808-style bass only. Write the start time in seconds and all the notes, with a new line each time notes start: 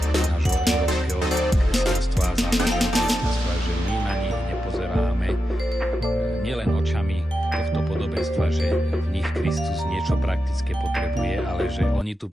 Already playing: D2
1.52 F1
3.24 A#1
4.95 A#1
6.67 D#2
8.38 D#2
10.10 C2
11.81 C2